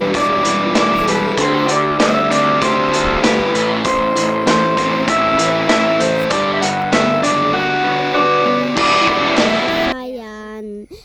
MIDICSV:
0, 0, Header, 1, 7, 480
1, 0, Start_track
1, 0, Key_signature, 1, "minor"
1, 0, Tempo, 616016
1, 1074, Time_signature, 4, 2, 24, 8
1, 7732, End_track
2, 0, Start_track
2, 0, Title_t, "String machine"
2, 0, Program_c, 0, 50
2, 6832, Note_on_c, 0, 55, 81
2, 6833, Note_on_c, 0, 76, 76
2, 6833, Note_on_c, 0, 86, 89
2, 7732, Note_off_c, 0, 55, 0
2, 7732, Note_off_c, 0, 76, 0
2, 7732, Note_off_c, 0, 86, 0
2, 7732, End_track
3, 0, Start_track
3, 0, Title_t, "Clean electric guitar"
3, 0, Program_c, 1, 27
3, 0, Note_on_c, 1, 71, 70
3, 127, Note_off_c, 1, 71, 0
3, 131, Note_on_c, 1, 74, 83
3, 594, Note_off_c, 1, 74, 0
3, 603, Note_on_c, 1, 74, 71
3, 845, Note_off_c, 1, 74, 0
3, 848, Note_on_c, 1, 71, 68
3, 1089, Note_off_c, 1, 71, 0
3, 1101, Note_on_c, 1, 72, 81
3, 1331, Note_off_c, 1, 72, 0
3, 1334, Note_on_c, 1, 74, 72
3, 1553, Note_off_c, 1, 74, 0
3, 1556, Note_on_c, 1, 76, 87
3, 1797, Note_off_c, 1, 76, 0
3, 1801, Note_on_c, 1, 74, 79
3, 2042, Note_off_c, 1, 74, 0
3, 2045, Note_on_c, 1, 72, 79
3, 2523, Note_off_c, 1, 72, 0
3, 2526, Note_on_c, 1, 71, 77
3, 2859, Note_off_c, 1, 71, 0
3, 3003, Note_on_c, 1, 72, 84
3, 3484, Note_off_c, 1, 72, 0
3, 3493, Note_on_c, 1, 72, 77
3, 3970, Note_off_c, 1, 72, 0
3, 3973, Note_on_c, 1, 76, 92
3, 4425, Note_off_c, 1, 76, 0
3, 4434, Note_on_c, 1, 76, 93
3, 4674, Note_on_c, 1, 72, 73
3, 4685, Note_off_c, 1, 76, 0
3, 4911, Note_on_c, 1, 74, 102
3, 4925, Note_off_c, 1, 72, 0
3, 5090, Note_off_c, 1, 74, 0
3, 5093, Note_on_c, 1, 76, 74
3, 5152, Note_off_c, 1, 76, 0
3, 5155, Note_on_c, 1, 78, 91
3, 5394, Note_off_c, 1, 78, 0
3, 5397, Note_on_c, 1, 76, 97
3, 5631, Note_off_c, 1, 76, 0
3, 5634, Note_on_c, 1, 74, 91
3, 5869, Note_off_c, 1, 74, 0
3, 5873, Note_on_c, 1, 78, 98
3, 6344, Note_on_c, 1, 71, 83
3, 6345, Note_off_c, 1, 78, 0
3, 6348, Note_on_c, 1, 74, 93
3, 6684, Note_off_c, 1, 71, 0
3, 6828, Note_off_c, 1, 74, 0
3, 6838, Note_on_c, 1, 74, 101
3, 7303, Note_off_c, 1, 74, 0
3, 7306, Note_on_c, 1, 76, 101
3, 7732, Note_off_c, 1, 76, 0
3, 7732, End_track
4, 0, Start_track
4, 0, Title_t, "Distorted electric guitar"
4, 0, Program_c, 2, 30
4, 0, Note_on_c, 2, 52, 60
4, 0, Note_on_c, 2, 55, 60
4, 0, Note_on_c, 2, 62, 69
4, 106, Note_on_c, 2, 64, 64
4, 337, Note_on_c, 2, 71, 61
4, 349, Note_off_c, 2, 52, 0
4, 572, Note_off_c, 2, 64, 0
4, 581, Note_on_c, 2, 64, 67
4, 817, Note_off_c, 2, 55, 0
4, 826, Note_on_c, 2, 55, 75
4, 1063, Note_on_c, 2, 50, 62
4, 1068, Note_off_c, 2, 71, 0
4, 1069, Note_off_c, 2, 64, 0
4, 1071, Note_off_c, 2, 55, 0
4, 1071, Note_off_c, 2, 62, 0
4, 1549, Note_on_c, 2, 55, 68
4, 1796, Note_on_c, 2, 60, 62
4, 2031, Note_on_c, 2, 67, 76
4, 2272, Note_on_c, 2, 69, 66
4, 2273, Note_off_c, 2, 50, 0
4, 2500, Note_off_c, 2, 67, 0
4, 2509, Note_on_c, 2, 67, 69
4, 2752, Note_on_c, 2, 45, 79
4, 2755, Note_off_c, 2, 67, 0
4, 2757, Note_off_c, 2, 55, 0
4, 2757, Note_off_c, 2, 69, 0
4, 2760, Note_off_c, 2, 60, 0
4, 2985, Note_off_c, 2, 45, 0
4, 2994, Note_on_c, 2, 45, 62
4, 3477, Note_on_c, 2, 57, 66
4, 3717, Note_on_c, 2, 60, 64
4, 3952, Note_on_c, 2, 64, 75
4, 4186, Note_on_c, 2, 71, 68
4, 4199, Note_off_c, 2, 45, 0
4, 4422, Note_off_c, 2, 64, 0
4, 4432, Note_on_c, 2, 64, 73
4, 4667, Note_off_c, 2, 57, 0
4, 4676, Note_on_c, 2, 57, 81
4, 4905, Note_on_c, 2, 55, 59
4, 4916, Note_off_c, 2, 64, 0
4, 4918, Note_off_c, 2, 57, 0
4, 4919, Note_off_c, 2, 60, 0
4, 5388, Note_on_c, 2, 59, 70
4, 5626, Note_on_c, 2, 62, 75
4, 5867, Note_on_c, 2, 66, 84
4, 6104, Note_off_c, 2, 71, 0
4, 6107, Note_on_c, 2, 71, 68
4, 6109, Note_off_c, 2, 55, 0
4, 6334, Note_off_c, 2, 66, 0
4, 6344, Note_on_c, 2, 66, 69
4, 6578, Note_off_c, 2, 59, 0
4, 6587, Note_on_c, 2, 59, 80
4, 6822, Note_off_c, 2, 59, 0
4, 6826, Note_on_c, 2, 52, 84
4, 6828, Note_off_c, 2, 62, 0
4, 6828, Note_off_c, 2, 66, 0
4, 6828, Note_on_c, 2, 55, 92
4, 6829, Note_off_c, 2, 71, 0
4, 6831, Note_on_c, 2, 59, 97
4, 6838, Note_on_c, 2, 64, 110
4, 7046, Note_off_c, 2, 52, 0
4, 7053, Note_off_c, 2, 64, 0
4, 7055, Note_on_c, 2, 52, 84
4, 7056, Note_off_c, 2, 59, 0
4, 7058, Note_off_c, 2, 55, 0
4, 7061, Note_on_c, 2, 55, 75
4, 7062, Note_on_c, 2, 64, 99
4, 7066, Note_on_c, 2, 59, 77
4, 7290, Note_off_c, 2, 52, 0
4, 7292, Note_off_c, 2, 59, 0
4, 7296, Note_off_c, 2, 64, 0
4, 7298, Note_off_c, 2, 55, 0
4, 7299, Note_on_c, 2, 52, 78
4, 7301, Note_on_c, 2, 55, 85
4, 7301, Note_on_c, 2, 59, 85
4, 7305, Note_on_c, 2, 64, 99
4, 7524, Note_off_c, 2, 52, 0
4, 7526, Note_off_c, 2, 55, 0
4, 7528, Note_off_c, 2, 64, 0
4, 7530, Note_off_c, 2, 59, 0
4, 7533, Note_on_c, 2, 52, 94
4, 7535, Note_on_c, 2, 55, 92
4, 7538, Note_on_c, 2, 64, 113
4, 7540, Note_on_c, 2, 59, 90
4, 7732, Note_off_c, 2, 52, 0
4, 7732, Note_off_c, 2, 55, 0
4, 7732, Note_off_c, 2, 59, 0
4, 7732, Note_off_c, 2, 64, 0
4, 7732, End_track
5, 0, Start_track
5, 0, Title_t, "Overdriven electric guitar"
5, 0, Program_c, 3, 29
5, 0, Note_on_c, 3, 52, 66
5, 0, Note_on_c, 3, 55, 80
5, 80, Note_off_c, 3, 52, 0
5, 82, Note_off_c, 3, 55, 0
5, 107, Note_on_c, 3, 52, 67
5, 109, Note_on_c, 3, 55, 65
5, 325, Note_off_c, 3, 52, 0
5, 326, Note_off_c, 3, 55, 0
5, 349, Note_on_c, 3, 52, 68
5, 355, Note_on_c, 3, 55, 76
5, 567, Note_off_c, 3, 52, 0
5, 569, Note_off_c, 3, 55, 0
5, 591, Note_on_c, 3, 52, 67
5, 591, Note_on_c, 3, 55, 75
5, 808, Note_off_c, 3, 52, 0
5, 808, Note_off_c, 3, 55, 0
5, 838, Note_on_c, 3, 52, 60
5, 838, Note_on_c, 3, 55, 75
5, 1052, Note_off_c, 3, 52, 0
5, 1052, Note_off_c, 3, 55, 0
5, 1073, Note_on_c, 3, 50, 86
5, 1078, Note_on_c, 3, 57, 81
5, 1082, Note_on_c, 3, 60, 102
5, 1295, Note_off_c, 3, 50, 0
5, 1301, Note_off_c, 3, 57, 0
5, 1304, Note_on_c, 3, 50, 64
5, 1305, Note_off_c, 3, 60, 0
5, 1310, Note_on_c, 3, 57, 75
5, 1527, Note_off_c, 3, 50, 0
5, 1530, Note_off_c, 3, 57, 0
5, 1551, Note_on_c, 3, 50, 72
5, 1554, Note_on_c, 3, 57, 65
5, 1770, Note_off_c, 3, 50, 0
5, 1772, Note_off_c, 3, 57, 0
5, 1796, Note_on_c, 3, 50, 65
5, 1798, Note_on_c, 3, 57, 71
5, 2014, Note_off_c, 3, 50, 0
5, 2015, Note_off_c, 3, 57, 0
5, 2037, Note_on_c, 3, 50, 73
5, 2037, Note_on_c, 3, 57, 77
5, 2254, Note_off_c, 3, 50, 0
5, 2255, Note_off_c, 3, 57, 0
5, 2280, Note_on_c, 3, 50, 73
5, 2282, Note_on_c, 3, 57, 76
5, 2496, Note_off_c, 3, 50, 0
5, 2497, Note_off_c, 3, 57, 0
5, 2516, Note_on_c, 3, 50, 80
5, 2520, Note_on_c, 3, 57, 71
5, 2735, Note_off_c, 3, 50, 0
5, 2736, Note_off_c, 3, 57, 0
5, 2756, Note_on_c, 3, 45, 73
5, 2762, Note_on_c, 3, 52, 81
5, 2766, Note_on_c, 3, 57, 85
5, 2984, Note_off_c, 3, 45, 0
5, 2987, Note_off_c, 3, 52, 0
5, 2990, Note_off_c, 3, 57, 0
5, 2999, Note_on_c, 3, 45, 66
5, 3005, Note_on_c, 3, 52, 70
5, 3216, Note_off_c, 3, 45, 0
5, 3220, Note_off_c, 3, 52, 0
5, 3237, Note_on_c, 3, 45, 64
5, 3240, Note_on_c, 3, 52, 83
5, 3456, Note_off_c, 3, 45, 0
5, 3457, Note_off_c, 3, 52, 0
5, 3474, Note_on_c, 3, 45, 65
5, 3481, Note_on_c, 3, 52, 86
5, 3694, Note_off_c, 3, 45, 0
5, 3697, Note_off_c, 3, 52, 0
5, 3718, Note_on_c, 3, 45, 69
5, 3722, Note_on_c, 3, 52, 73
5, 3936, Note_off_c, 3, 45, 0
5, 3938, Note_off_c, 3, 52, 0
5, 3953, Note_on_c, 3, 45, 65
5, 3954, Note_on_c, 3, 52, 78
5, 4173, Note_off_c, 3, 45, 0
5, 4174, Note_off_c, 3, 52, 0
5, 4194, Note_on_c, 3, 45, 69
5, 4197, Note_on_c, 3, 52, 79
5, 4414, Note_off_c, 3, 45, 0
5, 4415, Note_off_c, 3, 52, 0
5, 4429, Note_on_c, 3, 45, 69
5, 4438, Note_on_c, 3, 52, 85
5, 4651, Note_off_c, 3, 45, 0
5, 4656, Note_off_c, 3, 52, 0
5, 4666, Note_on_c, 3, 45, 58
5, 4670, Note_on_c, 3, 52, 73
5, 4890, Note_off_c, 3, 45, 0
5, 4891, Note_off_c, 3, 52, 0
5, 4912, Note_on_c, 3, 43, 78
5, 4921, Note_on_c, 3, 50, 89
5, 4922, Note_on_c, 3, 55, 93
5, 5142, Note_off_c, 3, 43, 0
5, 5146, Note_off_c, 3, 50, 0
5, 5147, Note_off_c, 3, 55, 0
5, 5152, Note_on_c, 3, 43, 66
5, 5155, Note_on_c, 3, 50, 75
5, 5372, Note_off_c, 3, 43, 0
5, 5373, Note_off_c, 3, 50, 0
5, 5394, Note_on_c, 3, 43, 67
5, 5398, Note_on_c, 3, 50, 72
5, 5613, Note_off_c, 3, 43, 0
5, 5614, Note_off_c, 3, 50, 0
5, 5631, Note_on_c, 3, 43, 65
5, 5637, Note_on_c, 3, 50, 73
5, 5851, Note_off_c, 3, 43, 0
5, 5854, Note_off_c, 3, 50, 0
5, 5877, Note_on_c, 3, 50, 76
5, 5879, Note_on_c, 3, 43, 68
5, 6093, Note_off_c, 3, 50, 0
5, 6094, Note_off_c, 3, 43, 0
5, 6112, Note_on_c, 3, 43, 65
5, 6118, Note_on_c, 3, 50, 72
5, 6330, Note_off_c, 3, 43, 0
5, 6333, Note_off_c, 3, 50, 0
5, 6357, Note_on_c, 3, 50, 79
5, 6360, Note_on_c, 3, 43, 71
5, 6572, Note_off_c, 3, 50, 0
5, 6574, Note_off_c, 3, 43, 0
5, 6589, Note_on_c, 3, 43, 67
5, 6593, Note_on_c, 3, 50, 66
5, 6808, Note_off_c, 3, 43, 0
5, 6809, Note_off_c, 3, 50, 0
5, 6820, Note_on_c, 3, 52, 87
5, 6830, Note_on_c, 3, 55, 97
5, 6833, Note_on_c, 3, 59, 102
5, 6833, Note_on_c, 3, 64, 103
5, 7049, Note_off_c, 3, 52, 0
5, 7057, Note_off_c, 3, 59, 0
5, 7058, Note_on_c, 3, 52, 79
5, 7062, Note_off_c, 3, 64, 0
5, 7065, Note_off_c, 3, 55, 0
5, 7067, Note_on_c, 3, 59, 98
5, 7068, Note_on_c, 3, 55, 75
5, 7071, Note_on_c, 3, 64, 89
5, 7298, Note_off_c, 3, 52, 0
5, 7305, Note_off_c, 3, 55, 0
5, 7305, Note_off_c, 3, 59, 0
5, 7306, Note_off_c, 3, 64, 0
5, 7307, Note_on_c, 3, 52, 74
5, 7309, Note_on_c, 3, 55, 83
5, 7315, Note_on_c, 3, 59, 87
5, 7316, Note_on_c, 3, 64, 71
5, 7530, Note_off_c, 3, 52, 0
5, 7537, Note_off_c, 3, 55, 0
5, 7539, Note_on_c, 3, 52, 75
5, 7541, Note_off_c, 3, 59, 0
5, 7546, Note_off_c, 3, 64, 0
5, 7546, Note_on_c, 3, 55, 82
5, 7550, Note_on_c, 3, 59, 94
5, 7555, Note_on_c, 3, 64, 89
5, 7732, Note_off_c, 3, 52, 0
5, 7732, Note_off_c, 3, 55, 0
5, 7732, Note_off_c, 3, 59, 0
5, 7732, Note_off_c, 3, 64, 0
5, 7732, End_track
6, 0, Start_track
6, 0, Title_t, "Picked electric bass"
6, 0, Program_c, 4, 34
6, 113, Note_on_c, 4, 28, 82
6, 320, Note_off_c, 4, 28, 0
6, 350, Note_on_c, 4, 28, 82
6, 559, Note_off_c, 4, 28, 0
6, 590, Note_on_c, 4, 28, 85
6, 1008, Note_off_c, 4, 28, 0
6, 1078, Note_on_c, 4, 38, 83
6, 1285, Note_off_c, 4, 38, 0
6, 1307, Note_on_c, 4, 38, 80
6, 1520, Note_off_c, 4, 38, 0
6, 1548, Note_on_c, 4, 38, 81
6, 1760, Note_off_c, 4, 38, 0
6, 1793, Note_on_c, 4, 38, 71
6, 2003, Note_off_c, 4, 38, 0
6, 2044, Note_on_c, 4, 38, 93
6, 2250, Note_off_c, 4, 38, 0
6, 2279, Note_on_c, 4, 38, 86
6, 2488, Note_off_c, 4, 38, 0
6, 2521, Note_on_c, 4, 31, 77
6, 2729, Note_off_c, 4, 31, 0
6, 2757, Note_on_c, 4, 33, 87
6, 2967, Note_off_c, 4, 33, 0
6, 3001, Note_on_c, 4, 33, 86
6, 3209, Note_off_c, 4, 33, 0
6, 3249, Note_on_c, 4, 33, 87
6, 3454, Note_off_c, 4, 33, 0
6, 3479, Note_on_c, 4, 33, 74
6, 3688, Note_off_c, 4, 33, 0
6, 3723, Note_on_c, 4, 33, 78
6, 3930, Note_off_c, 4, 33, 0
6, 3960, Note_on_c, 4, 33, 78
6, 4168, Note_off_c, 4, 33, 0
6, 4195, Note_on_c, 4, 33, 84
6, 4406, Note_off_c, 4, 33, 0
6, 4439, Note_on_c, 4, 33, 94
6, 4856, Note_off_c, 4, 33, 0
6, 4918, Note_on_c, 4, 31, 93
6, 5127, Note_off_c, 4, 31, 0
6, 5162, Note_on_c, 4, 31, 79
6, 5369, Note_off_c, 4, 31, 0
6, 5397, Note_on_c, 4, 31, 89
6, 5605, Note_off_c, 4, 31, 0
6, 5650, Note_on_c, 4, 30, 84
6, 5852, Note_off_c, 4, 30, 0
6, 6834, Note_on_c, 4, 28, 92
6, 6982, Note_off_c, 4, 28, 0
6, 7071, Note_on_c, 4, 28, 84
6, 7220, Note_off_c, 4, 28, 0
6, 7316, Note_on_c, 4, 28, 94
6, 7463, Note_off_c, 4, 28, 0
6, 7550, Note_on_c, 4, 28, 83
6, 7698, Note_off_c, 4, 28, 0
6, 7732, End_track
7, 0, Start_track
7, 0, Title_t, "Drums"
7, 110, Note_on_c, 9, 36, 101
7, 112, Note_on_c, 9, 42, 80
7, 188, Note_off_c, 9, 36, 0
7, 190, Note_off_c, 9, 42, 0
7, 349, Note_on_c, 9, 42, 65
7, 427, Note_off_c, 9, 42, 0
7, 585, Note_on_c, 9, 42, 85
7, 587, Note_on_c, 9, 38, 106
7, 663, Note_off_c, 9, 42, 0
7, 665, Note_off_c, 9, 38, 0
7, 837, Note_on_c, 9, 42, 62
7, 915, Note_off_c, 9, 42, 0
7, 1071, Note_on_c, 9, 42, 93
7, 1072, Note_on_c, 9, 36, 100
7, 1149, Note_off_c, 9, 42, 0
7, 1150, Note_off_c, 9, 36, 0
7, 1311, Note_on_c, 9, 42, 69
7, 1389, Note_off_c, 9, 42, 0
7, 1556, Note_on_c, 9, 42, 88
7, 1557, Note_on_c, 9, 38, 105
7, 1634, Note_off_c, 9, 42, 0
7, 1635, Note_off_c, 9, 38, 0
7, 1803, Note_on_c, 9, 42, 56
7, 1881, Note_off_c, 9, 42, 0
7, 2038, Note_on_c, 9, 42, 79
7, 2039, Note_on_c, 9, 36, 97
7, 2116, Note_off_c, 9, 42, 0
7, 2117, Note_off_c, 9, 36, 0
7, 2286, Note_on_c, 9, 42, 61
7, 2364, Note_off_c, 9, 42, 0
7, 2522, Note_on_c, 9, 42, 84
7, 2523, Note_on_c, 9, 38, 106
7, 2600, Note_off_c, 9, 42, 0
7, 2601, Note_off_c, 9, 38, 0
7, 2765, Note_on_c, 9, 42, 56
7, 2843, Note_off_c, 9, 42, 0
7, 2996, Note_on_c, 9, 42, 81
7, 2999, Note_on_c, 9, 36, 99
7, 3074, Note_off_c, 9, 42, 0
7, 3076, Note_off_c, 9, 36, 0
7, 3243, Note_on_c, 9, 42, 57
7, 3321, Note_off_c, 9, 42, 0
7, 3483, Note_on_c, 9, 42, 86
7, 3485, Note_on_c, 9, 38, 102
7, 3561, Note_off_c, 9, 42, 0
7, 3563, Note_off_c, 9, 38, 0
7, 3719, Note_on_c, 9, 36, 64
7, 3723, Note_on_c, 9, 42, 54
7, 3797, Note_off_c, 9, 36, 0
7, 3801, Note_off_c, 9, 42, 0
7, 3957, Note_on_c, 9, 36, 96
7, 3957, Note_on_c, 9, 42, 84
7, 4035, Note_off_c, 9, 36, 0
7, 4035, Note_off_c, 9, 42, 0
7, 4198, Note_on_c, 9, 42, 62
7, 4276, Note_off_c, 9, 42, 0
7, 4435, Note_on_c, 9, 42, 90
7, 4437, Note_on_c, 9, 38, 111
7, 4513, Note_off_c, 9, 42, 0
7, 4515, Note_off_c, 9, 38, 0
7, 4676, Note_on_c, 9, 42, 62
7, 4754, Note_off_c, 9, 42, 0
7, 4911, Note_on_c, 9, 42, 90
7, 4916, Note_on_c, 9, 36, 100
7, 4989, Note_off_c, 9, 42, 0
7, 4994, Note_off_c, 9, 36, 0
7, 5160, Note_on_c, 9, 42, 72
7, 5238, Note_off_c, 9, 42, 0
7, 5396, Note_on_c, 9, 42, 89
7, 5398, Note_on_c, 9, 38, 114
7, 5474, Note_off_c, 9, 42, 0
7, 5476, Note_off_c, 9, 38, 0
7, 5639, Note_on_c, 9, 42, 64
7, 5717, Note_off_c, 9, 42, 0
7, 6832, Note_on_c, 9, 36, 104
7, 6834, Note_on_c, 9, 49, 120
7, 6910, Note_off_c, 9, 36, 0
7, 6912, Note_off_c, 9, 49, 0
7, 7070, Note_on_c, 9, 36, 83
7, 7148, Note_off_c, 9, 36, 0
7, 7304, Note_on_c, 9, 39, 80
7, 7306, Note_on_c, 9, 46, 57
7, 7307, Note_on_c, 9, 38, 125
7, 7382, Note_off_c, 9, 39, 0
7, 7384, Note_off_c, 9, 46, 0
7, 7385, Note_off_c, 9, 38, 0
7, 7545, Note_on_c, 9, 36, 72
7, 7623, Note_off_c, 9, 36, 0
7, 7732, End_track
0, 0, End_of_file